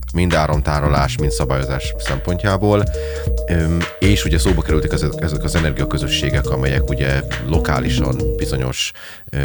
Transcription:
Already playing: 808-style bass B1
0.09 closed hi-hat
0.31 clap, closed hi-hat
0.53 808-style bass B1, kick, closed hi-hat
0.75 closed hi-hat
0.86 808-style bass B2, kick
0.96 808-style bass B2, kick, closed hi-hat, open hi-hat
1.04 closed hi-hat
1.11 closed hi-hat
1.19 808-style bass G#1, kalimba A#4, kick, closed hi-hat
1.41 kalimba B4, closed hi-hat
1.62 808-style bass A#1, kalimba D#5, closed hi-hat
1.74 808-style bass G#1
1.85 808-style bass G#1, closed hi-hat
1.95 kalimba D5
2.06 clap, closed hi-hat
2.28 kalimba D#5, closed hi-hat
2.50 kalimba D5, closed hi-hat
2.72 kalimba D#5, closed hi-hat
2.79 808-style bass D2, kick, closed hi-hat
2.87 closed hi-hat
2.94 kalimba A#4, closed hi-hat
3.16 kalimba B4, closed hi-hat
3.27 808-style bass A#1, kick
3.38 kalimba D#5, closed hi-hat
3.60 808-style bass D2, open hi-hat
3.70 kalimba D5
3.82 clap, closed hi-hat
4.03 808-style bass A#1, kalimba A#4, kick, clap, closed hi-hat
4.25 808-style bass A#1, kick, closed hi-hat
4.36 808-style bass A#1, kick
4.47 808-style bass A#1, kalimba D5, kick, clap, open hi-hat
4.69 808-style bass D#1, synth keys D#3, kalimba A#4, kick, closed hi-hat
4.91 synth keys F#3, kalimba B4, closed hi-hat
5.13 synth keys D#3, kalimba D#5, closed hi-hat
5.35 808-style bass D#1, closed hi-hat
5.46 kalimba D5
5.57 clap, closed hi-hat
5.78 synth keys D#4, kalimba D#5, closed hi-hat
6.00 synth keys D#3, kalimba D5, closed hi-hat
6.11 808-style bass D#2
6.22 808-style bass D#1, synth keys D#5, kalimba D#5, closed hi-hat
6.30 808-style bass B1, kick, closed hi-hat
6.37 closed hi-hat
6.44 synth keys B2, kalimba A#4, closed hi-hat
6.66 synth keys D#3, kalimba B4, closed hi-hat
6.77 808-style bass B1, kick
6.88 synth keys B2, kalimba D#5, closed hi-hat
7.10 closed hi-hat
7.21 kalimba D5
7.32 clap, closed hi-hat
7.54 808-style bass B1, synth keys B3, kalimba A#4, kick, closed hi-hat
7.76 synth keys B2, closed hi-hat
7.87 808-style bass B2, kick
7.97 808-style bass B2, synth keys D#4, kalimba B4, kick, closed hi-hat, open hi-hat
8.05 closed hi-hat
8.12 closed hi-hat
8.20 808-style bass G#1, synth keys G#2, kalimba A#4, kick, closed hi-hat
8.41 synth keys D#3, kalimba B4, closed hi-hat

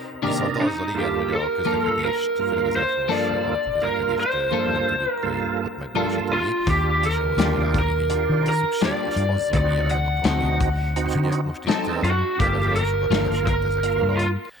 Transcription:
0.22 tonewheel organ C3 D4 D#4 A#4, clean electric guitar D#3 A#3 D4 G4
0.61 lead electric guitar D#4
0.94 tonewheel organ G2 A#3 F4 A4, lead electric guitar G4
1.34 lead electric guitar A#4
1.65 tonewheel organ G2 A#3 F4 A#4, clean electric guitar F3 A#3 D4 A4
1.84 lead electric guitar A4
2.05 lead electric guitar A#4
2.39 tonewheel organ G2 A#3 F4 A#4
2.76 lead electric guitar C5
3.08 tonewheel organ G2 A#3 F4 A4, clean electric guitar F3 A#3 D4 A4, lead electric guitar D5
3.81 tonewheel organ G2 A#3 F4 A#4, lead electric guitar A#4
4.20 lead electric guitar C5
4.51 tonewheel organ G2 A#3 F4 A4, clean electric guitar F3 A#3 D4 A4
5.12 lead electric guitar A#4
5.23 tonewheel organ G2 A#3 F4 A4
5.95 tonewheel organ G2 A#3 F4 A4, clean electric guitar F3 A#3 D4 A4
6.33 lead electric guitar F4
6.66 fingered electric bass D#2, tonewheel organ D4 F4 G4, lead electric guitar G4, kick, closed hi-hat
7.03 lead electric guitar A#4, closed hi-hat
7.37 fingered electric bass D#2, clean electric guitar G3 A#3 D4 G4, tonewheel organ D4 F4 G4, snare, closed hi-hat
7.58 fingered electric bass D#2
7.74 kick, closed hi-hat
7.79 lead electric guitar A#4
8.09 tonewheel organ D4 F4 G4, closed hi-hat
8.29 fingered electric bass D#3
8.46 lead electric guitar A#4, closed hi-hat
8.81 clean electric guitar G3 A#3 D4 G4, tonewheel organ D4 F4 G4, lead electric guitar D5, snare, closed hi-hat
9.16 fingered electric bass G2, closed hi-hat
9.53 fingered electric bass D2, tonewheel organ C4 D#4 F#4, lead electric guitar D5, kick, closed hi-hat
9.89 lead electric guitar F#5, closed hi-hat
10.24 fingered electric bass D2, clean electric guitar F#3 C4 D#4 A4, tonewheel organ C4 D#4 F#4, snare, closed hi-hat
10.43 fingered electric bass D2
10.60 kick, closed hi-hat
10.96 tonewheel organ C4 D#4 F#4, closed hi-hat
11.15 fingered electric bass D3
11.32 closed hi-hat
11.67 clean electric guitar F#3 C4 D#4 A4, tonewheel organ C4 D#4 A4, snare, closed hi-hat
12.03 fingered electric bass F#2, lead electric guitar F#4, closed hi-hat
12.39 fingered electric bass G1, tonewheel organ A#3 F4 A4, lead electric guitar G4, kick, closed hi-hat
12.75 lead electric guitar A#4, closed hi-hat
13.10 fingered electric bass G1, clean electric guitar F3 A#3 D4 A4, tonewheel organ A#3 F4 A#4, snare, closed hi-hat
13.30 fingered electric bass G1
13.46 lead electric guitar A#4, kick, closed hi-hat
13.83 tonewheel organ A#3 F4 A#4, closed hi-hat
14.02 fingered electric bass G2
14.17 lead electric guitar F4, closed hi-hat

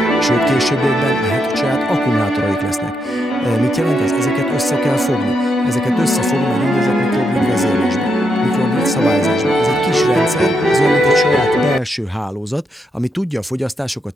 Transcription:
Already playing: viola A3, cello A4
0.09 cello D4, viola D4, violin D5 F#5
0.33 cello E4, violin E5
0.56 cello F#4, violin F#5
0.79 viola A3, cello A4, violin G5 A5
1.28 cello E4, violin E5
1.53 viola D4, cello D4, violin D5 F#5
1.64 cello E4
1.71 cello D4
3.05 viola B3, cello B3, violin F#4 D5
3.30 cello C#4, violin B4 F#5
3.52 cello D4, violin F#4 D5
3.77 viola C#4, cello F#4, violin C#5 E5
4.02 violin A#4 C#5
4.25 cello E4, violin C#5 E5
4.49 viola B3, cello D4, violin B4 F#5
4.74 violin D5 B5
4.97 cello C#4, violin B4 F#5
5.20 viola B3, cello B3, violin D5 B5
5.43 violin B4 F#5
5.67 violin D5 B5
5.92 viola F#3, cello A3, violin A4 F#5
6.16 cello B3, violin C#5 A5
6.40 cello C#4, violin A4 F#5
6.63 viola G#3, cello F4, violin G#4 F5
6.87 violin B4 G#5
7.10 cello D#4, violin G#4 F5
7.35 viola F#3, cello C#4, violin F#4 F#5
7.43 cello B3
7.50 cello C#4
7.58 violin A4 A5
7.82 cello B3, violin F#4 F#5
8.05 viola F#3, cello A3, violin A4 A5
8.30 violin F#4 F#5
8.52 violin A4 A5
8.75 viola E3, cello C#4, violin A4 G5
8.99 viola E3, cello D4, violin A4 G5
9.22 viola E3, cello E4, violin A4 G5
9.44 viola D3, cello A4, violin A4 F#5
9.69 viola D3, violin A4 F#5
9.92 viola D3, cello F#4, violin A4 F#5
10.15 viola E3, cello E4, violin A4 G5
10.38 viola E3, cello F#4, violin A4 G5
10.62 viola E3, cello G4, violin A4 G5
10.84 viola D3, violin A4 F#5, cello B4
11.06 viola D3, violin A4 F#5
11.31 viola D3, violin A4 F#5, cello A4
11.54 viola B3, cello B3, violin D5 F#5

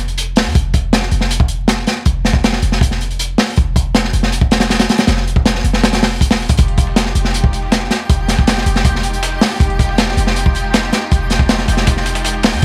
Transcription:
Already playing: 808-style bass F1
0.08 closed hi-hat
0.18 closed hi-hat
0.36 808-style bass D#1, snare, open hi-hat
0.46 808-style bass F2
0.55 808-style bass F1, kick, closed hi-hat
0.74 kick, closed hi-hat
0.93 snare, closed hi-hat
1.02 snare
1.11 808-style bass F1, closed hi-hat
1.21 snare
1.31 closed hi-hat
1.40 kick
1.48 closed hi-hat
1.68 snare, closed hi-hat
1.87 snare, closed hi-hat
2.06 808-style bass F1, kick, closed hi-hat
2.25 snare, closed hi-hat
2.33 kick
2.44 snare, closed hi-hat
2.53 snare
2.62 808-style bass F1, closed hi-hat
2.72 snare
2.81 kick, closed hi-hat
2.91 snare
3.01 closed hi-hat
3.11 closed hi-hat
3.19 closed hi-hat
3.38 snare, open hi-hat
3.56 808-style bass F1, kick, closed hi-hat
3.76 kick, closed hi-hat
3.95 snare, closed hi-hat
4.04 snare
4.13 808-style bass F1, closed hi-hat
4.23 snare
4.32 closed hi-hat
4.41 kick
4.51 snare, closed hi-hat
4.60 snare, closed hi-hat
4.70 snare, closed hi-hat
4.79 snare, closed hi-hat
4.89 snare, closed hi-hat
4.98 snare, closed hi-hat
5.07 808-style bass F1, snare, closed hi-hat
5.17 snare
5.28 closed hi-hat
5.36 kick
5.46 snare, closed hi-hat
5.55 snare
5.64 808-style bass F1, closed hi-hat
5.73 snare
5.84 snare, closed hi-hat
5.93 snare, closed hi-hat
6.03 snare, open hi-hat
6.21 kick, closed hi-hat
6.31 snare, open hi-hat
6.40 808-style bass D#1
6.49 808-style bass F2, kick, closed hi-hat
6.57 808-style bass F1, string section G#3 D#4 F4 G4, synth texture G5, kick, closed hi-hat
6.68 closed hi-hat
6.78 kick, closed hi-hat
6.87 snare
6.96 snare, closed hi-hat
7.06 snare
7.15 808-style bass F1, closed hi-hat
7.25 snare
7.34 closed hi-hat
7.44 kick
7.53 closed hi-hat
7.62 snare
7.72 snare, closed hi-hat
7.91 snare, closed hi-hat
8.09 808-style bass F1, kick, closed hi-hat
8.28 snare, closed hi-hat
8.39 kick
8.47 snare, closed hi-hat, open hi-hat
8.57 snare, closed hi-hat
8.66 808-style bass F1, closed hi-hat
8.76 snare, closed hi-hat
8.85 kick, closed hi-hat
8.96 snare
9.03 closed hi-hat
9.14 closed hi-hat
9.23 snare, closed hi-hat
9.32 snare
9.41 snare, closed hi-hat, open hi-hat
9.60 808-style bass F1, kick, closed hi-hat
9.70 closed hi-hat
9.79 kick, closed hi-hat
9.89 snare
9.98 snare, closed hi-hat
10.08 snare
10.17 808-style bass F1, closed hi-hat
10.27 snare
10.36 closed hi-hat
10.46 kick
10.55 closed hi-hat
10.64 snare
10.74 snare, closed hi-hat
10.93 snare, closed hi-hat
11.11 808-style bass F1, kick, closed hi-hat
11.30 snare, closed hi-hat
11.39 kick
11.49 snare, closed hi-hat, open hi-hat
11.58 snare, closed hi-hat
11.68 808-style bass F1, snare, closed hi-hat
11.77 snare, closed hi-hat
11.87 kick, snare, closed hi-hat
11.97 snare
12.06 snare, closed hi-hat
12.15 snare, closed hi-hat
12.25 snare, closed hi-hat
12.34 snare
12.43 808-style bass D#1, snare, closed hi-hat, open hi-hat
12.53 808-style bass F2

